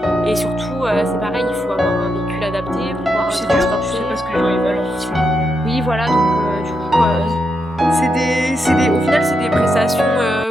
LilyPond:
<<
  \new Staff \with { instrumentName = "Grand piano" } { \time 2/4 \key b \major \tempo 4 = 70 dis''4 ais'8 b'8 | cis''4. e''8 | cis''4 b'8 r8 | fis''4 b''4 |
ais''4 gis''4 | fis''8 e''8 dis''8 cis''8 | }
  \new Staff \with { instrumentName = "Grand piano" } { \clef bass \time 2/4 \key b \major ais,,4 <fis cis' fis'>4 | ais,,4 <fis cis' e'>4 | b,,4 <fis b dis'>4 | dis,4 <fis b dis'>4 |
e,4 <e b dis'>4 | <fis, dis b dis'>4 <fis, cis ais fis'>4 | }
>>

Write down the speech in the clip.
Et surtout, c'est pareil, il faut avoir un véhicule adapté pour pouvoir euh, C'est dur, transporter. je sais pas ce que les gens ils veulent en particulier. Oui, voilà, donc du coup, c'est des, c'est des, au final, c'est des prestations